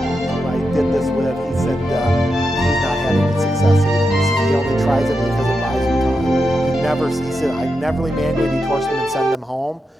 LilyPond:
<<
  \new Staff \with { instrumentName = "Violin section" } { \time 3/4 \key f \major \tempo 4 = 116 f''8 d''8 c''2 | r8 d''4 a''8 bes''8 a''8 | r8 g''4 bes''8 c'''8 bes''8 | r8 d''4 a''8 g''4 |
g''4 f''4 r4 | r8 c''8 e''8 g''8 a''8 g''8 | }
  \new Staff \with { instrumentName = "Violin section" } { \time 3/4 \key f \major << { a'2. | a'8 a'8 a'8 a'8 d''8 d''8 | d''8 d''8 d''8 d''8 e''8 e''8 | c''4 d''4 c''4 |
c''4 a'4 e''8 f''8 | r8 c''8 e''8 g''8 a''8 g''8 | } \\ { a16 c'16 f'16 c'16 a16 c'16 f'16 c'16 a16 c'16 f'16 c'16 | f'8 f'8 f'8 f'8 f'8 f'8 | bes'8 bes'8 bes'8 bes'8 bes'8 bes'8 | a'4 g'4 g'4 |
a'4 r2 | r2. | } >> }
  \new Staff \with { instrumentName = "Viola section" } { \time 3/4 \key f \major <a c'>2. | <a c'>8 <a c'>8 <a c'>8 <a c'>8 <a d'>8 <a d'>8 | <bes d'>8 <bes d'>8 <bes d'>8 <bes d'>8 <bes g'>8 <bes g'>8 | <c' f'>4 <bes f'>4 <c' e'>4 |
<c' f'>4 <c' f'>4. r8 | r8 c'8 e'8 g'8 a'8 g'8 | }
  \new Staff \with { instrumentName = "Cello section" } { \clef bass \time 3/4 \key f \major f,2. | f,4 f,4 f,4 | g,4 g,4 g,4 | a,4 bes,4 c4 |
f,2~ f,8 r8 | f,4 r2 | }
  \new Staff \with { instrumentName = "Double bass section" } { \clef bass \time 3/4 \key f \major f,,2. | f,,4 f,,4 f,,4 | g,,4 g,,4 g,,4 | a,,4 bes,,4 c,4 |
f,,2~ f,,8 r8 | f,,4 r2 | }
>>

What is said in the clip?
who I did this with, he said uh, he's not had any success either. He says he only tries it because it buys him time. He never, he said, I never manually detorse them and send them home.